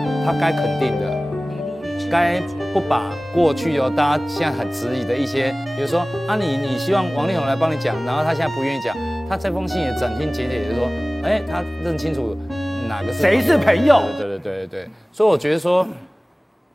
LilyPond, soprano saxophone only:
\new Staff \with { instrumentName = "Soprano saxophone" } { \time 7/8 \key g \minor \tempo 4 = 118 g''2~ g''8 r4 | d''4 ees''8 d''4 c''4 | bes'2 ees''8 d''8 ees''8 | f''8 ees''8 des''4 ees''8 des''8 ees''8 |
des''4 c''8 bes'4 bes''4 | a''8 r4 ges''4 d''4 | ees''4 d''8 ees''4. r8 | cis''4 ees''8 ees''4 cis''4 | }